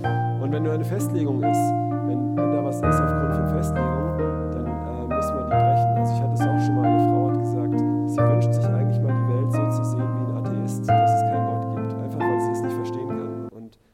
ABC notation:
X:1
M:6/8
L:1/8
Q:3/8=45
K:Bb
V:1 name="Harp"
[dg]3 f2 d | e2 c B2 e | f2 g f3 | d3 e3 |
f3 a3 |]
V:2 name="Harp"
[B,,F,B,DF] F, D F D F, | E,, G, B, E B, G, | B,, B, D F D B, | B,, G, C E C G, |
A,, C A, F C A, |]